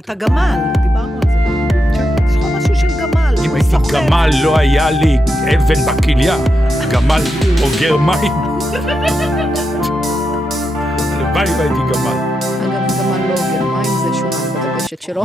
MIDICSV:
0, 0, Header, 1, 7, 480
1, 0, Start_track
1, 0, Tempo, 476190
1, 273, Time_signature, 4, 2, 24, 8
1, 14989, End_track
2, 0, Start_track
2, 0, Title_t, "Flute"
2, 0, Program_c, 0, 73
2, 273, Note_on_c, 0, 81, 105
2, 497, Note_off_c, 0, 81, 0
2, 512, Note_on_c, 0, 79, 103
2, 959, Note_off_c, 0, 79, 0
2, 1233, Note_on_c, 0, 77, 110
2, 1713, Note_on_c, 0, 74, 95
2, 1728, Note_off_c, 0, 77, 0
2, 1953, Note_on_c, 0, 76, 95
2, 1968, Note_off_c, 0, 74, 0
2, 2193, Note_on_c, 0, 77, 108
2, 2208, Note_off_c, 0, 76, 0
2, 3873, Note_off_c, 0, 77, 0
2, 4113, Note_on_c, 0, 81, 109
2, 4354, Note_on_c, 0, 79, 116
2, 4369, Note_off_c, 0, 81, 0
2, 5073, Note_on_c, 0, 76, 96
2, 5088, Note_off_c, 0, 79, 0
2, 5307, Note_off_c, 0, 76, 0
2, 5313, Note_on_c, 0, 79, 102
2, 5760, Note_off_c, 0, 79, 0
2, 5793, Note_on_c, 0, 79, 87
2, 6016, Note_off_c, 0, 79, 0
2, 6033, Note_on_c, 0, 76, 92
2, 7433, Note_off_c, 0, 76, 0
2, 7954, Note_on_c, 0, 84, 114
2, 8194, Note_on_c, 0, 83, 105
2, 8209, Note_off_c, 0, 84, 0
2, 8674, Note_off_c, 0, 83, 0
2, 8915, Note_on_c, 0, 81, 90
2, 9395, Note_on_c, 0, 79, 92
2, 9410, Note_off_c, 0, 81, 0
2, 9628, Note_off_c, 0, 79, 0
2, 9634, Note_on_c, 0, 81, 89
2, 9694, Note_off_c, 0, 81, 0
2, 9875, Note_on_c, 0, 84, 104
2, 10114, Note_on_c, 0, 83, 101
2, 10129, Note_off_c, 0, 84, 0
2, 10594, Note_off_c, 0, 83, 0
2, 10834, Note_on_c, 0, 81, 93
2, 11280, Note_off_c, 0, 81, 0
2, 11314, Note_on_c, 0, 79, 96
2, 11537, Note_off_c, 0, 79, 0
2, 11554, Note_on_c, 0, 81, 102
2, 11795, Note_on_c, 0, 84, 112
2, 11810, Note_off_c, 0, 81, 0
2, 12029, Note_off_c, 0, 84, 0
2, 12035, Note_on_c, 0, 81, 94
2, 12481, Note_off_c, 0, 81, 0
2, 12753, Note_on_c, 0, 79, 92
2, 13234, Note_on_c, 0, 77, 91
2, 13249, Note_off_c, 0, 79, 0
2, 13467, Note_off_c, 0, 77, 0
2, 13473, Note_on_c, 0, 79, 95
2, 13713, Note_on_c, 0, 84, 108
2, 13728, Note_off_c, 0, 79, 0
2, 13947, Note_off_c, 0, 84, 0
2, 13953, Note_on_c, 0, 83, 100
2, 14400, Note_off_c, 0, 83, 0
2, 14672, Note_on_c, 0, 81, 93
2, 14989, Note_off_c, 0, 81, 0
2, 14989, End_track
3, 0, Start_track
3, 0, Title_t, "Supersaw synth"
3, 0, Program_c, 1, 81
3, 7953, Note_on_c, 1, 62, 76
3, 7953, Note_on_c, 1, 65, 69
3, 7953, Note_on_c, 1, 69, 70
3, 7953, Note_on_c, 1, 74, 67
3, 7953, Note_on_c, 1, 77, 83
3, 8644, Note_off_c, 1, 62, 0
3, 8644, Note_off_c, 1, 65, 0
3, 8644, Note_off_c, 1, 69, 0
3, 8644, Note_off_c, 1, 74, 0
3, 8644, Note_off_c, 1, 77, 0
3, 8673, Note_on_c, 1, 74, 68
3, 8674, Note_on_c, 1, 62, 75
3, 8674, Note_on_c, 1, 65, 69
3, 8674, Note_on_c, 1, 69, 69
3, 8674, Note_on_c, 1, 77, 81
3, 8816, Note_off_c, 1, 62, 0
3, 8816, Note_off_c, 1, 65, 0
3, 8816, Note_off_c, 1, 69, 0
3, 8816, Note_off_c, 1, 74, 0
3, 8816, Note_off_c, 1, 77, 0
3, 8913, Note_on_c, 1, 62, 88
3, 8913, Note_on_c, 1, 65, 82
3, 8913, Note_on_c, 1, 69, 84
3, 8913, Note_on_c, 1, 74, 78
3, 8913, Note_on_c, 1, 77, 99
3, 9124, Note_off_c, 1, 62, 0
3, 9124, Note_off_c, 1, 65, 0
3, 9124, Note_off_c, 1, 69, 0
3, 9124, Note_off_c, 1, 74, 0
3, 9124, Note_off_c, 1, 77, 0
3, 9153, Note_on_c, 1, 62, 84
3, 9153, Note_on_c, 1, 65, 76
3, 9153, Note_on_c, 1, 69, 76
3, 9153, Note_on_c, 1, 74, 76
3, 9153, Note_on_c, 1, 77, 96
3, 9244, Note_off_c, 1, 62, 0
3, 9244, Note_off_c, 1, 65, 0
3, 9244, Note_off_c, 1, 74, 0
3, 9244, Note_off_c, 1, 77, 0
3, 9245, Note_off_c, 1, 69, 0
3, 9273, Note_on_c, 1, 65, 76
3, 9274, Note_on_c, 1, 62, 83
3, 9274, Note_on_c, 1, 69, 75
3, 9274, Note_on_c, 1, 74, 78
3, 9274, Note_on_c, 1, 77, 94
3, 9365, Note_off_c, 1, 62, 0
3, 9365, Note_off_c, 1, 65, 0
3, 9365, Note_off_c, 1, 69, 0
3, 9365, Note_off_c, 1, 74, 0
3, 9365, Note_off_c, 1, 77, 0
3, 9393, Note_on_c, 1, 62, 96
3, 9393, Note_on_c, 1, 65, 88
3, 9393, Note_on_c, 1, 69, 85
3, 9393, Note_on_c, 1, 74, 92
3, 9393, Note_on_c, 1, 79, 105
3, 9844, Note_off_c, 1, 62, 0
3, 9844, Note_off_c, 1, 65, 0
3, 9844, Note_off_c, 1, 69, 0
3, 9844, Note_off_c, 1, 74, 0
3, 9844, Note_off_c, 1, 79, 0
3, 9874, Note_on_c, 1, 62, 75
3, 9874, Note_on_c, 1, 65, 71
3, 9874, Note_on_c, 1, 69, 69
3, 9874, Note_on_c, 1, 74, 70
3, 9874, Note_on_c, 1, 77, 82
3, 10565, Note_off_c, 1, 62, 0
3, 10565, Note_off_c, 1, 65, 0
3, 10565, Note_off_c, 1, 69, 0
3, 10565, Note_off_c, 1, 74, 0
3, 10565, Note_off_c, 1, 77, 0
3, 10593, Note_on_c, 1, 62, 74
3, 10593, Note_on_c, 1, 65, 68
3, 10593, Note_on_c, 1, 69, 72
3, 10593, Note_on_c, 1, 74, 70
3, 10593, Note_on_c, 1, 77, 85
3, 10736, Note_off_c, 1, 62, 0
3, 10736, Note_off_c, 1, 65, 0
3, 10736, Note_off_c, 1, 69, 0
3, 10736, Note_off_c, 1, 74, 0
3, 10736, Note_off_c, 1, 77, 0
3, 10833, Note_on_c, 1, 62, 91
3, 10833, Note_on_c, 1, 65, 76
3, 10833, Note_on_c, 1, 69, 79
3, 10833, Note_on_c, 1, 74, 76
3, 10833, Note_on_c, 1, 77, 100
3, 11044, Note_off_c, 1, 62, 0
3, 11044, Note_off_c, 1, 65, 0
3, 11044, Note_off_c, 1, 69, 0
3, 11044, Note_off_c, 1, 74, 0
3, 11044, Note_off_c, 1, 77, 0
3, 11073, Note_on_c, 1, 62, 83
3, 11073, Note_on_c, 1, 65, 78
3, 11073, Note_on_c, 1, 69, 81
3, 11073, Note_on_c, 1, 74, 77
3, 11073, Note_on_c, 1, 77, 90
3, 11165, Note_off_c, 1, 62, 0
3, 11165, Note_off_c, 1, 65, 0
3, 11165, Note_off_c, 1, 69, 0
3, 11165, Note_off_c, 1, 74, 0
3, 11165, Note_off_c, 1, 77, 0
3, 11193, Note_on_c, 1, 62, 88
3, 11193, Note_on_c, 1, 65, 78
3, 11193, Note_on_c, 1, 69, 81
3, 11193, Note_on_c, 1, 74, 79
3, 11193, Note_on_c, 1, 77, 91
3, 11284, Note_off_c, 1, 62, 0
3, 11284, Note_off_c, 1, 65, 0
3, 11284, Note_off_c, 1, 69, 0
3, 11284, Note_off_c, 1, 74, 0
3, 11284, Note_off_c, 1, 77, 0
3, 11313, Note_on_c, 1, 62, 100
3, 11313, Note_on_c, 1, 65, 90
3, 11313, Note_on_c, 1, 69, 89
3, 11313, Note_on_c, 1, 74, 88
3, 11313, Note_on_c, 1, 79, 102
3, 11764, Note_off_c, 1, 62, 0
3, 11764, Note_off_c, 1, 65, 0
3, 11764, Note_off_c, 1, 69, 0
3, 11764, Note_off_c, 1, 74, 0
3, 11764, Note_off_c, 1, 79, 0
3, 11793, Note_on_c, 1, 64, 74
3, 11793, Note_on_c, 1, 67, 70
3, 11793, Note_on_c, 1, 72, 72
3, 11794, Note_on_c, 1, 60, 75
3, 11794, Note_on_c, 1, 76, 86
3, 12484, Note_off_c, 1, 64, 0
3, 12484, Note_off_c, 1, 67, 0
3, 12484, Note_off_c, 1, 72, 0
3, 12485, Note_off_c, 1, 60, 0
3, 12485, Note_off_c, 1, 76, 0
3, 12513, Note_on_c, 1, 60, 73
3, 12513, Note_on_c, 1, 64, 68
3, 12513, Note_on_c, 1, 67, 70
3, 12513, Note_on_c, 1, 72, 69
3, 12513, Note_on_c, 1, 76, 84
3, 12656, Note_off_c, 1, 60, 0
3, 12656, Note_off_c, 1, 64, 0
3, 12656, Note_off_c, 1, 67, 0
3, 12656, Note_off_c, 1, 72, 0
3, 12656, Note_off_c, 1, 76, 0
3, 12753, Note_on_c, 1, 60, 90
3, 12753, Note_on_c, 1, 64, 81
3, 12753, Note_on_c, 1, 67, 85
3, 12753, Note_on_c, 1, 72, 81
3, 12753, Note_on_c, 1, 76, 97
3, 12964, Note_off_c, 1, 60, 0
3, 12964, Note_off_c, 1, 64, 0
3, 12964, Note_off_c, 1, 67, 0
3, 12964, Note_off_c, 1, 72, 0
3, 12964, Note_off_c, 1, 76, 0
3, 12992, Note_on_c, 1, 60, 82
3, 12992, Note_on_c, 1, 67, 77
3, 12992, Note_on_c, 1, 76, 95
3, 12993, Note_on_c, 1, 64, 76
3, 12993, Note_on_c, 1, 72, 77
3, 13084, Note_off_c, 1, 60, 0
3, 13084, Note_off_c, 1, 64, 0
3, 13084, Note_off_c, 1, 67, 0
3, 13084, Note_off_c, 1, 72, 0
3, 13084, Note_off_c, 1, 76, 0
3, 13112, Note_on_c, 1, 60, 87
3, 13112, Note_on_c, 1, 64, 80
3, 13112, Note_on_c, 1, 67, 78
3, 13112, Note_on_c, 1, 72, 79
3, 13113, Note_on_c, 1, 76, 100
3, 13204, Note_off_c, 1, 60, 0
3, 13204, Note_off_c, 1, 64, 0
3, 13204, Note_off_c, 1, 67, 0
3, 13204, Note_off_c, 1, 72, 0
3, 13204, Note_off_c, 1, 76, 0
3, 13232, Note_on_c, 1, 60, 100
3, 13232, Note_on_c, 1, 64, 86
3, 13232, Note_on_c, 1, 72, 89
3, 13232, Note_on_c, 1, 79, 111
3, 13233, Note_on_c, 1, 67, 86
3, 13684, Note_off_c, 1, 60, 0
3, 13684, Note_off_c, 1, 64, 0
3, 13684, Note_off_c, 1, 67, 0
3, 13684, Note_off_c, 1, 72, 0
3, 13684, Note_off_c, 1, 79, 0
3, 13712, Note_on_c, 1, 60, 80
3, 13712, Note_on_c, 1, 64, 68
3, 13712, Note_on_c, 1, 67, 66
3, 13712, Note_on_c, 1, 72, 73
3, 13712, Note_on_c, 1, 76, 82
3, 14404, Note_off_c, 1, 60, 0
3, 14404, Note_off_c, 1, 64, 0
3, 14404, Note_off_c, 1, 67, 0
3, 14404, Note_off_c, 1, 72, 0
3, 14404, Note_off_c, 1, 76, 0
3, 14432, Note_on_c, 1, 60, 75
3, 14433, Note_on_c, 1, 64, 68
3, 14433, Note_on_c, 1, 67, 73
3, 14433, Note_on_c, 1, 72, 72
3, 14433, Note_on_c, 1, 76, 80
3, 14575, Note_off_c, 1, 60, 0
3, 14576, Note_off_c, 1, 64, 0
3, 14576, Note_off_c, 1, 67, 0
3, 14576, Note_off_c, 1, 72, 0
3, 14576, Note_off_c, 1, 76, 0
3, 14673, Note_on_c, 1, 60, 92
3, 14673, Note_on_c, 1, 64, 84
3, 14673, Note_on_c, 1, 67, 78
3, 14673, Note_on_c, 1, 72, 85
3, 14673, Note_on_c, 1, 76, 98
3, 14884, Note_off_c, 1, 60, 0
3, 14884, Note_off_c, 1, 64, 0
3, 14884, Note_off_c, 1, 67, 0
3, 14884, Note_off_c, 1, 72, 0
3, 14884, Note_off_c, 1, 76, 0
3, 14989, End_track
4, 0, Start_track
4, 0, Title_t, "Analog synth pad"
4, 0, Program_c, 2, 89
4, 272, Note_on_c, 2, 38, 83
4, 272, Note_on_c, 2, 65, 73
4, 272, Note_on_c, 2, 69, 84
4, 273, Note_on_c, 2, 50, 75
4, 4074, Note_off_c, 2, 38, 0
4, 4074, Note_off_c, 2, 65, 0
4, 4074, Note_off_c, 2, 69, 0
4, 4075, Note_off_c, 2, 50, 0
4, 4112, Note_on_c, 2, 36, 79
4, 4113, Note_on_c, 2, 48, 74
4, 4113, Note_on_c, 2, 64, 75
4, 4113, Note_on_c, 2, 67, 90
4, 7914, Note_off_c, 2, 36, 0
4, 7915, Note_off_c, 2, 48, 0
4, 7915, Note_off_c, 2, 64, 0
4, 7915, Note_off_c, 2, 67, 0
4, 7953, Note_on_c, 2, 38, 83
4, 7953, Note_on_c, 2, 50, 75
4, 7953, Note_on_c, 2, 65, 72
4, 7953, Note_on_c, 2, 69, 92
4, 11755, Note_off_c, 2, 38, 0
4, 11755, Note_off_c, 2, 50, 0
4, 11755, Note_off_c, 2, 65, 0
4, 11755, Note_off_c, 2, 69, 0
4, 11793, Note_on_c, 2, 48, 83
4, 11793, Note_on_c, 2, 55, 78
4, 11793, Note_on_c, 2, 64, 77
4, 11793, Note_on_c, 2, 72, 90
4, 14989, Note_off_c, 2, 48, 0
4, 14989, Note_off_c, 2, 55, 0
4, 14989, Note_off_c, 2, 64, 0
4, 14989, Note_off_c, 2, 72, 0
4, 14989, End_track
5, 0, Start_track
5, 0, Title_t, "Grand piano"
5, 0, Program_c, 3, 0
5, 260, Note_on_c, 3, 50, 79
5, 269, Note_on_c, 3, 53, 78
5, 276, Note_on_c, 3, 57, 79
5, 285, Note_on_c, 3, 65, 91
5, 469, Control_c, 3, 64, 127
5, 1438, Note_off_c, 3, 50, 0
5, 1442, Note_off_c, 3, 53, 0
5, 1446, Note_off_c, 3, 57, 0
5, 1450, Note_off_c, 3, 65, 0
5, 1461, Note_on_c, 3, 50, 81
5, 1469, Note_on_c, 3, 53, 73
5, 1477, Note_on_c, 3, 57, 76
5, 1485, Note_on_c, 3, 65, 87
5, 2158, Note_off_c, 3, 50, 0
5, 2162, Note_off_c, 3, 53, 0
5, 2166, Note_off_c, 3, 57, 0
5, 2170, Note_off_c, 3, 65, 0
5, 2181, Note_on_c, 3, 50, 86
5, 2189, Note_on_c, 3, 53, 76
5, 2198, Note_on_c, 3, 57, 75
5, 2205, Note_on_c, 3, 65, 92
5, 3358, Note_off_c, 3, 50, 0
5, 3362, Note_off_c, 3, 53, 0
5, 3367, Note_off_c, 3, 57, 0
5, 3370, Note_off_c, 3, 65, 0
5, 3382, Note_on_c, 3, 50, 85
5, 3390, Note_on_c, 3, 53, 73
5, 3398, Note_on_c, 3, 57, 75
5, 3406, Note_on_c, 3, 65, 92
5, 4079, Note_off_c, 3, 50, 0
5, 4083, Note_off_c, 3, 53, 0
5, 4087, Note_off_c, 3, 57, 0
5, 4091, Note_off_c, 3, 65, 0
5, 4101, Note_on_c, 3, 48, 85
5, 4109, Note_on_c, 3, 52, 80
5, 4117, Note_on_c, 3, 55, 77
5, 4125, Note_on_c, 3, 64, 92
5, 4129, Control_c, 3, 64, 0
5, 4303, Control_c, 3, 64, 127
5, 5278, Note_off_c, 3, 48, 0
5, 5283, Note_off_c, 3, 52, 0
5, 5287, Note_off_c, 3, 55, 0
5, 5290, Note_off_c, 3, 64, 0
5, 5301, Note_on_c, 3, 48, 83
5, 5309, Note_on_c, 3, 52, 75
5, 5316, Note_on_c, 3, 55, 74
5, 5325, Note_on_c, 3, 64, 98
5, 5998, Note_off_c, 3, 48, 0
5, 6002, Note_off_c, 3, 52, 0
5, 6006, Note_off_c, 3, 55, 0
5, 6010, Note_off_c, 3, 64, 0
5, 6020, Note_on_c, 3, 48, 82
5, 6028, Note_on_c, 3, 52, 77
5, 6036, Note_on_c, 3, 55, 78
5, 6044, Note_on_c, 3, 64, 92
5, 7198, Note_off_c, 3, 48, 0
5, 7202, Note_off_c, 3, 52, 0
5, 7206, Note_off_c, 3, 55, 0
5, 7210, Note_off_c, 3, 64, 0
5, 7220, Note_on_c, 3, 48, 82
5, 7229, Note_on_c, 3, 52, 74
5, 7237, Note_on_c, 3, 55, 80
5, 7244, Note_on_c, 3, 64, 98
5, 7918, Note_off_c, 3, 48, 0
5, 7922, Note_off_c, 3, 52, 0
5, 7926, Note_off_c, 3, 55, 0
5, 7930, Note_off_c, 3, 64, 0
5, 7941, Note_on_c, 3, 50, 84
5, 7949, Note_on_c, 3, 53, 78
5, 7957, Note_on_c, 3, 57, 76
5, 7965, Note_on_c, 3, 65, 97
5, 7968, Control_c, 3, 64, 0
5, 8139, Control_c, 3, 64, 127
5, 9118, Note_off_c, 3, 50, 0
5, 9122, Note_off_c, 3, 53, 0
5, 9126, Note_off_c, 3, 57, 0
5, 9130, Note_off_c, 3, 65, 0
5, 9141, Note_on_c, 3, 50, 83
5, 9149, Note_on_c, 3, 53, 77
5, 9157, Note_on_c, 3, 57, 77
5, 9165, Note_on_c, 3, 65, 96
5, 9838, Note_off_c, 3, 50, 0
5, 9842, Note_off_c, 3, 53, 0
5, 9846, Note_off_c, 3, 57, 0
5, 9850, Note_off_c, 3, 65, 0
5, 9861, Note_on_c, 3, 50, 81
5, 9869, Note_on_c, 3, 53, 80
5, 9877, Note_on_c, 3, 57, 82
5, 9885, Note_on_c, 3, 65, 93
5, 11038, Note_off_c, 3, 50, 0
5, 11042, Note_off_c, 3, 53, 0
5, 11046, Note_off_c, 3, 57, 0
5, 11050, Note_off_c, 3, 65, 0
5, 11061, Note_on_c, 3, 50, 86
5, 11069, Note_on_c, 3, 53, 81
5, 11078, Note_on_c, 3, 57, 74
5, 11086, Note_on_c, 3, 65, 93
5, 11758, Note_off_c, 3, 50, 0
5, 11762, Note_off_c, 3, 53, 0
5, 11767, Note_off_c, 3, 57, 0
5, 11771, Note_off_c, 3, 65, 0
5, 11781, Note_on_c, 3, 48, 85
5, 11789, Note_on_c, 3, 52, 77
5, 11797, Note_on_c, 3, 55, 80
5, 11805, Note_on_c, 3, 64, 92
5, 11808, Control_c, 3, 64, 0
5, 11989, Control_c, 3, 64, 127
5, 12958, Note_off_c, 3, 48, 0
5, 12962, Note_off_c, 3, 52, 0
5, 12967, Note_off_c, 3, 55, 0
5, 12970, Note_off_c, 3, 64, 0
5, 12981, Note_on_c, 3, 48, 86
5, 12989, Note_on_c, 3, 52, 80
5, 12997, Note_on_c, 3, 55, 80
5, 13005, Note_on_c, 3, 64, 95
5, 13678, Note_off_c, 3, 48, 0
5, 13683, Note_off_c, 3, 52, 0
5, 13686, Note_off_c, 3, 55, 0
5, 13690, Note_off_c, 3, 64, 0
5, 13700, Note_on_c, 3, 48, 84
5, 13709, Note_on_c, 3, 52, 77
5, 13717, Note_on_c, 3, 55, 80
5, 13725, Note_on_c, 3, 64, 90
5, 14878, Note_off_c, 3, 48, 0
5, 14882, Note_off_c, 3, 52, 0
5, 14886, Note_off_c, 3, 55, 0
5, 14890, Note_off_c, 3, 64, 0
5, 14989, End_track
6, 0, Start_track
6, 0, Title_t, "Riser"
6, 0, Program_c, 4, 103
6, 4113, Note_on_c, 4, 60, 76
6, 7953, Note_off_c, 4, 60, 0
6, 14989, End_track
7, 0, Start_track
7, 0, Title_t, "Drums"
7, 273, Note_on_c, 9, 36, 114
7, 373, Note_off_c, 9, 36, 0
7, 513, Note_on_c, 9, 46, 103
7, 614, Note_off_c, 9, 46, 0
7, 753, Note_on_c, 9, 36, 119
7, 854, Note_off_c, 9, 36, 0
7, 992, Note_on_c, 9, 46, 89
7, 1093, Note_off_c, 9, 46, 0
7, 1233, Note_on_c, 9, 36, 114
7, 1334, Note_off_c, 9, 36, 0
7, 1472, Note_on_c, 9, 46, 99
7, 1573, Note_off_c, 9, 46, 0
7, 1713, Note_on_c, 9, 36, 109
7, 1814, Note_off_c, 9, 36, 0
7, 1952, Note_on_c, 9, 46, 88
7, 2053, Note_off_c, 9, 46, 0
7, 2193, Note_on_c, 9, 36, 119
7, 2294, Note_off_c, 9, 36, 0
7, 2433, Note_on_c, 9, 46, 109
7, 2534, Note_off_c, 9, 46, 0
7, 2673, Note_on_c, 9, 36, 127
7, 2774, Note_off_c, 9, 36, 0
7, 2913, Note_on_c, 9, 46, 89
7, 3014, Note_off_c, 9, 46, 0
7, 3153, Note_on_c, 9, 36, 119
7, 3254, Note_off_c, 9, 36, 0
7, 3393, Note_on_c, 9, 46, 106
7, 3493, Note_off_c, 9, 46, 0
7, 3633, Note_on_c, 9, 36, 114
7, 3734, Note_off_c, 9, 36, 0
7, 3872, Note_on_c, 9, 46, 98
7, 3973, Note_off_c, 9, 46, 0
7, 4113, Note_on_c, 9, 36, 127
7, 4214, Note_off_c, 9, 36, 0
7, 4352, Note_on_c, 9, 46, 112
7, 4453, Note_off_c, 9, 46, 0
7, 4593, Note_on_c, 9, 36, 127
7, 4693, Note_off_c, 9, 36, 0
7, 4832, Note_on_c, 9, 46, 91
7, 4933, Note_off_c, 9, 46, 0
7, 5073, Note_on_c, 9, 36, 124
7, 5173, Note_off_c, 9, 36, 0
7, 5312, Note_on_c, 9, 46, 107
7, 5413, Note_off_c, 9, 46, 0
7, 5553, Note_on_c, 9, 36, 124
7, 5653, Note_off_c, 9, 36, 0
7, 5792, Note_on_c, 9, 46, 95
7, 5893, Note_off_c, 9, 46, 0
7, 6033, Note_on_c, 9, 36, 127
7, 6133, Note_off_c, 9, 36, 0
7, 6273, Note_on_c, 9, 46, 107
7, 6373, Note_off_c, 9, 46, 0
7, 6513, Note_on_c, 9, 36, 124
7, 6614, Note_off_c, 9, 36, 0
7, 6753, Note_on_c, 9, 46, 91
7, 6854, Note_off_c, 9, 46, 0
7, 6993, Note_on_c, 9, 36, 121
7, 6993, Note_on_c, 9, 38, 63
7, 7094, Note_off_c, 9, 36, 0
7, 7094, Note_off_c, 9, 38, 0
7, 7153, Note_on_c, 9, 38, 70
7, 7233, Note_on_c, 9, 46, 106
7, 7254, Note_off_c, 9, 38, 0
7, 7313, Note_on_c, 9, 38, 82
7, 7334, Note_off_c, 9, 46, 0
7, 7414, Note_off_c, 9, 38, 0
7, 7473, Note_on_c, 9, 36, 122
7, 7473, Note_on_c, 9, 38, 86
7, 7574, Note_off_c, 9, 36, 0
7, 7574, Note_off_c, 9, 38, 0
7, 7634, Note_on_c, 9, 38, 95
7, 7714, Note_on_c, 9, 46, 95
7, 7734, Note_off_c, 9, 38, 0
7, 7793, Note_on_c, 9, 38, 103
7, 7815, Note_off_c, 9, 46, 0
7, 7894, Note_off_c, 9, 38, 0
7, 8193, Note_on_c, 9, 46, 103
7, 8294, Note_off_c, 9, 46, 0
7, 8673, Note_on_c, 9, 46, 89
7, 8774, Note_off_c, 9, 46, 0
7, 9153, Note_on_c, 9, 46, 107
7, 9254, Note_off_c, 9, 46, 0
7, 9633, Note_on_c, 9, 46, 96
7, 9734, Note_off_c, 9, 46, 0
7, 10113, Note_on_c, 9, 46, 111
7, 10213, Note_off_c, 9, 46, 0
7, 10593, Note_on_c, 9, 46, 96
7, 10694, Note_off_c, 9, 46, 0
7, 11073, Note_on_c, 9, 46, 108
7, 11173, Note_off_c, 9, 46, 0
7, 11552, Note_on_c, 9, 46, 94
7, 11653, Note_off_c, 9, 46, 0
7, 12033, Note_on_c, 9, 46, 111
7, 12133, Note_off_c, 9, 46, 0
7, 12513, Note_on_c, 9, 46, 97
7, 12614, Note_off_c, 9, 46, 0
7, 12993, Note_on_c, 9, 46, 112
7, 13093, Note_off_c, 9, 46, 0
7, 13472, Note_on_c, 9, 46, 100
7, 13573, Note_off_c, 9, 46, 0
7, 13953, Note_on_c, 9, 46, 110
7, 14054, Note_off_c, 9, 46, 0
7, 14433, Note_on_c, 9, 46, 95
7, 14534, Note_off_c, 9, 46, 0
7, 14913, Note_on_c, 9, 46, 111
7, 14989, Note_off_c, 9, 46, 0
7, 14989, End_track
0, 0, End_of_file